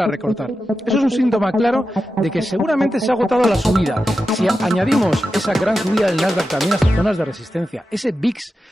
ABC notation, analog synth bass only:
X:1
M:4/4
L:1/16
Q:1/4=142
K:Gmix
V:1 name="Analog synth bass" clef=bass
z16 | z16 | z A,,, A,,, A,,, z A,,, A,,, A,,, z A,, A,, A,, z A,,, A,, A,,, | z G,,, G,,, D,,, z G,,, G,,, G,,, z G,,, G,,, G,,, z A,,, A,,, A,,, |
A,,,2 z12 z2 |]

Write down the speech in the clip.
a recortar. Eso es un síntoma claro de que seguramente se ha agotado la subida. Si añadimos esa gran subida del Nasdaq también hasta zonas de resistencia, ese VIX